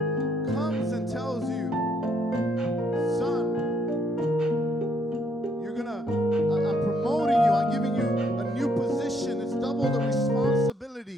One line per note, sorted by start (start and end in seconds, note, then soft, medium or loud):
0.00 0.44 G#2 medium
0.00 0.49 D#3 medium
0.00 0.15 C4 soft
0.00 0.45 D#4 medium
0.00 2.12 G#4 medium
0.00 1.18 A#4 medium
0.00 0.47 C5 loud
0.17 0.47 C4 soft
0.48 2.29 A2 medium
0.48 2.32 C5 medium
0.79 1.70 F3 soft
1.11 2.01 A3 soft
1.42 2.30 C4 medium
1.72 2.31 F3 soft
1.72 2.00 A5 medium
2.03 2.32 A3 soft
2.03 2.31 C5 medium
2.32 4.14 A#2 medium
2.32 4.30 C5 loud
2.64 3.56 F3 medium
2.78 4.17 A#4 medium
2.93 3.87 D4 soft
2.93 3.54 G#4 medium
3.26 4.16 F4 medium
3.54 4.17 F3 medium
3.54 5.82 G#4 medium
3.88 4.18 D4 medium
4.17 6.04 D#3 medium
4.17 6.08 A#4 medium
4.50 5.10 A#3 soft
4.81 5.42 G4 soft
5.12 5.75 A#3 medium
5.44 6.06 G4 soft
5.76 6.07 A#3 soft
6.07 7.92 G#2 medium
6.07 8.20 A#4 medium
6.39 7.33 D#3 soft
6.57 7.88 C#5 medium
6.71 7.65 G#3 soft
6.71 7.35 D#5 medium
7.03 7.94 A#3 medium
7.19 8.85 F5 medium
7.34 7.95 D#3 soft
7.34 9.13 D#5 medium
7.66 7.96 G#3 medium
7.82 8.04 C5 medium
7.97 9.78 A#2 medium
7.97 8.51 C#5 medium
8.29 9.20 F#3 soft
8.45 9.83 C5 medium
8.59 9.50 A#3 soft
8.59 10.29 A#4 medium
8.90 9.79 C#4 medium
9.21 9.80 F#3 medium
9.52 9.81 A#3 medium
9.82 10.42 C#3 medium
9.82 10.70 C5 loud
10.13 10.70 G#3 soft
10.29 10.70 A#4 medium
10.43 10.70 C#3 soft
10.43 10.70 G#4 medium